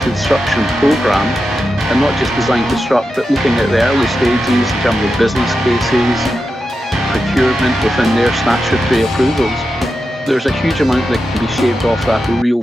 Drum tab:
CC |x---x---x---x---|x---x---x---x---|x---x---x---x---|x---x---x---x---|
SD |--------o-------|--------o-------|--------o-------|--------o-------|
T2 |----------------|----------------|----------------|----------------|
FT |----------------|----------------|----------------|----------------|
BD |o-o-o-o---o-o-o-|o---o---o-----o-|o-o-o-o---o-o-o-|o---o---o-----o-|

CC |x---x---x-------|x---x---x---x---|x---x---x---x---|
SD |--------o---o---|--------o-------|--------o-------|
T2 |--------------o-|----------------|----------------|
FT |---------------o|----------------|----------------|
BD |o-o-o-o---o-----|o---o---o-----o-|o-o-o-o---o-o-o-|